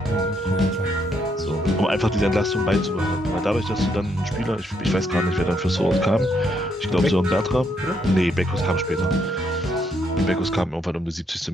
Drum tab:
HH |xxox-xoxxxox-xox|xxox-xoxxxox-xox|xxox-xoxxxox-xox|xxox-xoxxxox-xox|
SD |----o-------o---|----o-------o---|----o-------o---|----o-------o---|
BD |o---o---o---o---|o---o---o---o---|o---o---o---o---|o---o---o---o---|

HH |xxox-xoxxxox-xox|
SD |----o-------o---|
BD |o---o---o---o---|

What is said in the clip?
Mhm. Ja, klar. So, um einfach diese Entlastung beizubehalten. Weil dadurch, dass du dann einen Spieler, ich, ich weiß gar nicht, wer dann für Sword kam, ich glaube, so ein Bertram. Oder? Nee, Beckus kam später. Beckus kam irgendwann um die 70.